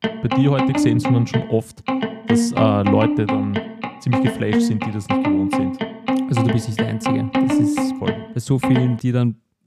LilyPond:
\new Staff \with { instrumentName = "Clean electric guitar" } { \time 4/4 \key a \phrygian \tempo 4 = 107 a8 c'8 c'16 d'8 c'8 a8 r8 c'16 a8 | bes8 c'8 c'16 d'8 c'8 a8 r8 c'16 a8 | bes8 r8 c'16 d'8 c'8 a8 c'8 c'16 a8 | a8 c'8 c'16 d'8 c'8 a8 r8 c'16 a8 | }